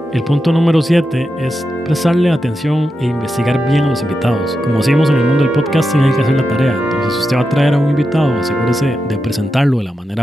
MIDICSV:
0, 0, Header, 1, 6, 480
1, 0, Start_track
1, 0, Key_signature, -1, "major"
1, 0, Tempo, 549451
1, 1114, Time_signature, 3, 2, 24, 8
1, 5923, Tempo, 569801
1, 6883, Tempo, 591716
1, 8208, End_track
2, 0, Start_track
2, 0, Title_t, "Trumpet"
2, 0, Program_c, 0, 56
2, 0, Note_on_c, 0, 74, 62
2, 156, Note_off_c, 0, 74, 0
2, 162, Note_on_c, 0, 72, 72
2, 268, Note_off_c, 0, 72, 0
2, 398, Note_on_c, 0, 70, 61
2, 506, Note_off_c, 0, 70, 0
2, 640, Note_on_c, 0, 72, 83
2, 2067, Note_on_c, 0, 69, 78
2, 2080, Note_off_c, 0, 72, 0
2, 2551, Note_on_c, 0, 70, 86
2, 2564, Note_off_c, 0, 69, 0
2, 3269, Note_off_c, 0, 70, 0
2, 3506, Note_on_c, 0, 74, 92
2, 3750, Note_on_c, 0, 73, 99
2, 3763, Note_off_c, 0, 74, 0
2, 4467, Note_on_c, 0, 72, 103
2, 4480, Note_off_c, 0, 73, 0
2, 4706, Note_off_c, 0, 72, 0
2, 4711, Note_on_c, 0, 73, 89
2, 4951, Note_on_c, 0, 72, 105
2, 4964, Note_off_c, 0, 73, 0
2, 5916, Note_off_c, 0, 72, 0
2, 5921, Note_on_c, 0, 70, 92
2, 6148, Note_off_c, 0, 70, 0
2, 6153, Note_on_c, 0, 74, 94
2, 6262, Note_off_c, 0, 74, 0
2, 6394, Note_on_c, 0, 72, 96
2, 6632, Note_off_c, 0, 72, 0
2, 6644, Note_on_c, 0, 70, 81
2, 6753, Note_off_c, 0, 70, 0
2, 6886, Note_on_c, 0, 69, 88
2, 8062, Note_off_c, 0, 69, 0
2, 8208, End_track
3, 0, Start_track
3, 0, Title_t, "Trumpet"
3, 0, Program_c, 1, 56
3, 0, Note_on_c, 1, 72, 61
3, 621, Note_off_c, 1, 72, 0
3, 639, Note_on_c, 1, 72, 65
3, 1105, Note_off_c, 1, 72, 0
3, 1116, Note_on_c, 1, 72, 72
3, 2291, Note_off_c, 1, 72, 0
3, 2556, Note_on_c, 1, 74, 80
3, 3475, Note_off_c, 1, 74, 0
3, 3514, Note_on_c, 1, 74, 83
3, 3995, Note_on_c, 1, 73, 90
3, 4008, Note_off_c, 1, 74, 0
3, 4952, Note_off_c, 1, 73, 0
3, 4957, Note_on_c, 1, 73, 89
3, 5447, Note_on_c, 1, 72, 92
3, 5460, Note_off_c, 1, 73, 0
3, 5930, Note_on_c, 1, 74, 86
3, 5943, Note_off_c, 1, 72, 0
3, 6402, Note_on_c, 1, 72, 86
3, 6414, Note_off_c, 1, 74, 0
3, 6877, Note_off_c, 1, 72, 0
3, 6882, Note_on_c, 1, 72, 83
3, 8060, Note_off_c, 1, 72, 0
3, 8208, End_track
4, 0, Start_track
4, 0, Title_t, "Trombone"
4, 0, Program_c, 2, 57
4, 0, Note_on_c, 2, 67, 86
4, 634, Note_on_c, 2, 64, 84
4, 648, Note_off_c, 2, 67, 0
4, 1106, Note_on_c, 2, 65, 94
4, 1120, Note_off_c, 2, 64, 0
4, 2069, Note_off_c, 2, 65, 0
4, 2542, Note_on_c, 2, 67, 124
4, 3499, Note_on_c, 2, 70, 120
4, 3512, Note_off_c, 2, 67, 0
4, 3978, Note_off_c, 2, 70, 0
4, 3983, Note_on_c, 2, 70, 127
4, 4954, Note_on_c, 2, 67, 119
4, 4967, Note_off_c, 2, 70, 0
4, 5439, Note_off_c, 2, 67, 0
4, 5444, Note_on_c, 2, 65, 127
4, 6399, Note_on_c, 2, 64, 110
4, 6411, Note_off_c, 2, 65, 0
4, 6889, Note_on_c, 2, 65, 122
4, 6901, Note_off_c, 2, 64, 0
4, 8087, Note_off_c, 2, 65, 0
4, 8208, End_track
5, 0, Start_track
5, 0, Title_t, "French horn"
5, 0, Program_c, 3, 60
5, 0, Note_on_c, 3, 58, 62
5, 619, Note_off_c, 3, 58, 0
5, 637, Note_on_c, 3, 58, 60
5, 1115, Note_on_c, 3, 57, 77
5, 1128, Note_off_c, 3, 58, 0
5, 2314, Note_off_c, 3, 57, 0
5, 2549, Note_on_c, 3, 58, 76
5, 3472, Note_off_c, 3, 58, 0
5, 3505, Note_on_c, 3, 58, 83
5, 3613, Note_off_c, 3, 58, 0
5, 3744, Note_on_c, 3, 57, 79
5, 3987, Note_on_c, 3, 55, 88
5, 4000, Note_off_c, 3, 57, 0
5, 4948, Note_off_c, 3, 55, 0
5, 4953, Note_on_c, 3, 55, 93
5, 5444, Note_on_c, 3, 57, 93
5, 5457, Note_off_c, 3, 55, 0
5, 5920, Note_off_c, 3, 57, 0
5, 5925, Note_on_c, 3, 58, 86
5, 6387, Note_off_c, 3, 58, 0
5, 6400, Note_on_c, 3, 58, 77
5, 6889, Note_on_c, 3, 57, 81
5, 6901, Note_off_c, 3, 58, 0
5, 7317, Note_off_c, 3, 57, 0
5, 7365, Note_on_c, 3, 58, 94
5, 7607, Note_on_c, 3, 57, 81
5, 7619, Note_off_c, 3, 58, 0
5, 7848, Note_on_c, 3, 62, 98
5, 7861, Note_off_c, 3, 57, 0
5, 8089, Note_on_c, 3, 60, 77
5, 8102, Note_off_c, 3, 62, 0
5, 8208, Note_off_c, 3, 60, 0
5, 8208, End_track
6, 0, Start_track
6, 0, Title_t, "Tuba"
6, 0, Program_c, 4, 58
6, 0, Note_on_c, 4, 40, 66
6, 1086, Note_off_c, 4, 40, 0
6, 1111, Note_on_c, 4, 41, 76
6, 2288, Note_off_c, 4, 41, 0
6, 2549, Note_on_c, 4, 41, 83
6, 3984, Note_on_c, 4, 40, 95
6, 3997, Note_off_c, 4, 41, 0
6, 4949, Note_off_c, 4, 40, 0
6, 4954, Note_on_c, 4, 43, 83
6, 5439, Note_on_c, 4, 41, 93
6, 5452, Note_off_c, 4, 43, 0
6, 5920, Note_off_c, 4, 41, 0
6, 5925, Note_on_c, 4, 34, 89
6, 6387, Note_off_c, 4, 34, 0
6, 6398, Note_on_c, 4, 36, 76
6, 6875, Note_off_c, 4, 36, 0
6, 6883, Note_on_c, 4, 41, 86
6, 8060, Note_off_c, 4, 41, 0
6, 8208, End_track
0, 0, End_of_file